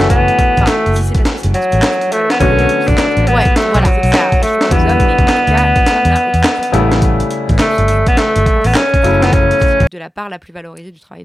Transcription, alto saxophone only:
0.10 0.70 B3 medium
0.68 0.97 A3 medium
1.54 2.14 F#3 medium
2.12 2.32 A3 medium
2.31 2.40 B3 medium
2.40 2.89 C#4 loud
2.88 3.29 D4 loud
3.27 3.58 B3 medium
3.56 3.82 A3 medium
3.80 3.87 G3 medium
3.85 4.44 F#3 medium
4.43 4.71 A3 medium
4.72 7.30 B3 loud
7.61 8.10 A3 medium
8.08 8.20 B3 medium
8.18 8.67 A3 loud
8.66 8.77 B3 medium
8.76 9.25 C#4 loud
9.23 9.35 B3 medium
9.33 9.87 C#4 loud

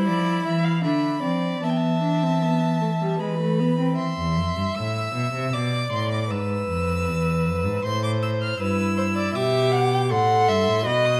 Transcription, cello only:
0.07 0.45 F3 medium
0.46 0.85 E3 medium
0.84 1.23 D3 medium
1.23 1.62 F3 soft
1.63 3.17 E3 medium
3.20 3.97 E3 medium
3.98 4.06 E3 medium
4.18 4.38 E2 medium
4.37 4.56 F2 medium
4.56 4.64 G2 medium
4.75 5.14 A2 medium
5.14 5.33 B2 medium
5.34 5.53 C3 medium
5.53 5.91 B2 medium
5.92 6.32 A2 medium
6.31 6.68 G#2 medium
6.69 7.09 F2 medium
7.08 7.48 E2 medium
7.46 7.67 F2 medium
7.65 7.84 G#2 medium
7.85 8.59 A2 medium
8.60 9.33 G2 medium
9.35 10.12 B2 medium
10.11 10.50 A2 medium
10.49 10.69 G2 medium
10.68 10.88 A2 medium
10.86 11.20 B2 medium

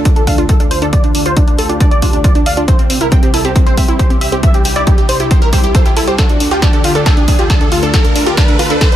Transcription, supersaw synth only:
0.05 0.13 D4 medium
0.16 0.24 A4 medium
0.27 0.35 D4 medium
0.38 0.46 D4 medium
0.49 0.57 A4 medium
0.60 0.68 D4 medium
0.71 0.79 C5 medium
0.82 0.90 D4 medium
0.93 1.01 D5 loud
1.04 1.12 D4 medium
1.15 1.23 D4 medium
1.26 1.34 C5 medium
1.37 1.45 D4 medium
1.48 1.56 D4 medium
1.59 1.67 A4 medium
1.69 1.78 D4 medium
1.80 1.89 D4 medium
1.91 2.00 D5 medium
2.02 2.10 D4 medium
2.13 2.21 D4 medium
2.24 2.32 D5 medium
2.35 2.43 D4 medium
2.46 2.54 F5 medium
2.57 2.65 D4 medium
2.68 2.76 C5 loud
2.79 2.87 C4 medium
2.90 2.98 C4 medium
3.01 3.09 A#4 medium
3.12 3.20 C4 medium
3.23 3.31 C4 medium
3.34 3.42 A4 medium
3.45 3.53 C4 medium
3.56 3.64 C4 medium
3.66 3.75 C5 loud
3.77 3.86 C4 medium
3.88 3.97 C4 medium
3.99 4.08 C5 medium
4.10 4.18 C4 medium
4.21 4.29 E5 medium
4.32 4.40 C4 medium
4.43 4.51 E5 loud
4.54 4.62 G4 medium
4.65 4.73 G4 medium
4.76 4.84 D5 medium
4.87 4.95 G4 medium
4.98 5.06 G4 medium
5.09 5.17 C5 medium
5.20 5.28 G4 medium
5.31 5.39 G4 medium
5.42 5.50 A#4 loud
5.53 5.61 G4 medium
5.64 5.72 G4 medium
5.75 5.83 A4 medium
5.86 5.94 G4 medium
5.97 6.05 A4 medium
6.08 6.16 G4 medium
6.19 6.27 A4 medium
6.30 6.38 D4 medium
6.41 6.49 D4 medium
6.52 6.60 G4 medium
6.62 6.71 D4 medium
6.73 6.81 D4 medium
6.84 6.92 F4 medium
6.95 7.03 D4 medium
7.06 7.14 A4 medium
7.17 7.25 D4 medium
7.28 7.36 D4 medium
7.39 7.47 G4 medium
7.50 7.58 D4 medium
7.61 7.69 D4 medium
7.72 7.80 F4 medium
7.83 7.91 D4 medium
7.94 8.02 A4 loud
8.04 8.13 D4 medium
8.15 8.24 D4 medium
8.26 8.35 G4 medium
8.37 8.46 D4 medium
8.48 8.56 D4 medium
8.59 8.67 F4 medium
8.70 8.78 D4 medium
8.81 8.89 A4 loud
8.92 8.96 D4 medium

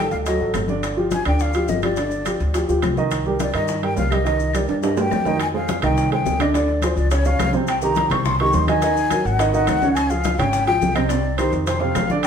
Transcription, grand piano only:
0.00 0.21 G3 medium
0.00 0.21 G4 medium
0.00 0.21 A4 medium
0.26 0.38 F#3 medium
0.26 0.38 F#4 medium
0.26 0.38 A4 medium
0.40 0.63 F#3 medium
0.40 0.64 F#4 medium
0.40 0.64 A4 medium
0.69 0.92 D3 medium
0.69 0.92 D4 medium
0.69 0.93 D5 medium
0.97 1.21 F3 medium
0.97 1.21 F4 medium
0.97 1.21 G4 medium
1.26 1.49 D3 medium
1.26 1.49 D4 medium
1.26 1.49 D5 medium
1.55 1.78 F3 medium
1.55 1.78 F4 medium
1.55 1.78 G4 medium
1.83 1.95 F3 medium
1.83 1.95 F4 medium
1.83 1.95 G4 medium
1.98 2.21 D3 medium
1.98 2.21 D4 medium
1.98 2.21 D5 medium
2.26 2.50 F3 medium
2.26 2.49 F4 medium
2.26 2.50 G4 medium
2.55 2.66 F3 medium
2.55 2.66 F4 medium
2.55 2.66 G4 medium
2.68 2.92 F3 medium
2.68 2.92 F4 medium
2.68 2.92 G4 medium
2.98 3.21 D#3 medium
2.98 3.21 D#4 medium
2.98 3.21 D#5 medium
3.26 3.50 G3 medium
3.26 3.50 G4 medium
3.26 3.50 A#4 medium
3.54 3.78 D#3 medium
3.54 3.78 D#4 medium
3.54 3.78 D#5 medium
3.82 4.06 G3 medium
3.82 4.06 G4 medium
3.82 4.06 A#4 medium
4.11 4.23 G3 medium
4.11 4.23 G4 medium
4.11 4.23 A#4 medium
4.24 4.48 D#3 medium
4.24 4.48 D#4 medium
4.24 4.49 D#5 medium
4.54 4.78 G3 medium
4.54 4.78 G4 medium
4.54 4.78 A#4 medium
4.82 4.94 G3 medium
4.82 4.95 G4 medium
4.82 4.95 A#4 medium
4.97 5.21 G3 medium
4.97 5.21 G4 medium
4.97 5.21 A#4 medium
5.26 5.37 D#3 medium
5.26 5.38 D#4 medium
5.26 5.38 D#5 medium
5.54 5.77 G#3 medium
5.54 5.78 G#4 medium
5.54 5.78 C5 medium
5.83 6.06 D#3 medium
5.83 6.07 D#4 medium
5.83 6.07 D#5 medium
6.12 6.35 G#3 medium
6.12 6.35 G#4 medium
6.12 6.36 C5 medium
6.40 6.52 D3 medium
6.40 6.52 D4 medium
6.40 6.52 D5 medium
6.54 6.78 D3 medium
6.54 6.78 D4 medium
6.54 6.78 D5 medium
6.83 7.07 F3 medium
6.83 7.07 F4 medium
6.83 7.07 G#4 medium
7.11 7.23 C#3 medium
7.11 7.23 C#4 medium
7.11 7.24 C#5 medium
7.26 7.49 C#3 medium
7.26 7.49 C#4 medium
7.26 7.49 C#5 medium
7.53 7.77 C3 medium
7.53 7.78 C4 medium
7.53 7.78 C5 medium
7.82 8.06 D#3 medium
7.82 8.06 D#4 medium
7.82 8.06 G4 medium
8.12 8.35 C3 medium
8.12 8.35 C4 medium
8.12 8.35 C5 medium
8.41 8.63 D#3 medium
8.41 8.64 D#4 medium
8.41 8.64 G4 medium
8.68 8.80 D#3 medium
8.68 8.80 D#4 medium
8.68 8.80 D#5 medium
8.83 9.06 D#3 medium
8.83 9.07 D#4 medium
8.83 9.07 D#5 medium
9.12 9.35 F#3 medium
9.12 9.35 F#4 medium
9.12 9.35 A#4 medium
9.39 9.51 D#3 medium
9.39 9.51 D#4 medium
9.39 9.51 D#5 medium
9.54 9.77 D#3 medium
9.54 9.77 D#4 medium
9.54 9.78 D#5 medium
9.82 10.05 C#3 medium
9.82 10.06 C#4 medium
9.82 10.06 C#5 medium
10.10 10.34 F3 medium
10.10 10.34 F4 medium
10.10 10.34 G#4 medium
10.39 10.62 C#3 medium
10.39 10.62 C#4 medium
10.39 10.63 C#5 medium
10.67 10.91 F3 medium
10.67 10.91 F4 medium
10.67 10.91 G#4 medium
10.95 11.07 C3 medium
10.95 11.07 C4 medium
10.95 11.08 C5 medium
11.10 11.34 C3 medium
11.10 11.34 C4 medium
11.10 11.34 C5 medium
11.38 11.62 D#3 medium
11.38 11.62 D#4 medium
11.38 11.62 G4 medium
11.67 11.79 C3 medium
11.67 11.79 C4 medium
11.67 11.79 C5 medium
11.81 12.04 C3 medium
11.81 12.05 C4 medium
11.81 12.05 C5 medium
12.11 12.26 D3 medium
12.11 12.26 D4 medium
12.11 12.26 D5 medium

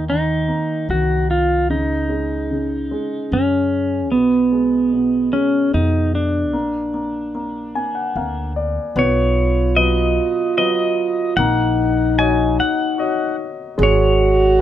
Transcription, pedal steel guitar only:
0.10 0.90 D#4 medium
0.91 1.30 F#4 medium
1.31 1.70 F4 medium
1.71 3.37 D#4 medium
3.33 4.09 C#4 medium
4.12 5.36 B3 medium
5.33 5.74 C#4 medium
5.74 6.15 D#4 medium
6.15 8.52 D4 medium
8.99 9.80 C#5 medium
9.77 10.57 D#5 medium
10.58 11.36 D#5 medium
11.37 12.18 F#5 medium
12.19 12.60 G#5 loud
12.60 13.35 F#5 medium
13.83 14.61 C#5 medium

